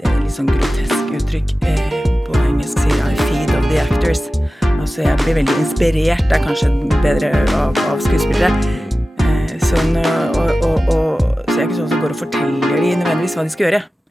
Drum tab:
HH |x-x-x-x-x-x-x-x-|x-x-x-x-x-x-x-x-|x-x-x-x-x-x-x-x-|x-x-x-x-x-x-x-x-|
CP |----x-x---------|----x-x---------|----x-x---------|----x-x---------|
SD |----o-o---------|----o-o---o-r---|----o-o---------|----o-o---o-----|
BD |o--o-------o--o-|o--o--o-o--o----|o--o-------o--o-|o--o----o-------|

HH |x-x-x-x-x-x-x-x-|----------------|
CP |----x-x---------|----------------|
SD |----o-o---------|----------------|
BD |o--o-------o--o-|----------------|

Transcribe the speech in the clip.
det er litt sånn grotesk uttrykk. Eh, på engelsk sier 'I feed of the actors'. Altså jeg blir veldig inspirert, det er kanskje bedre, av, av skuespillere. Mm. Eh, så, nå, og, og, og, så jeg er ikke sånn som går og forteller de nødvendigvis hva de skal gjøre.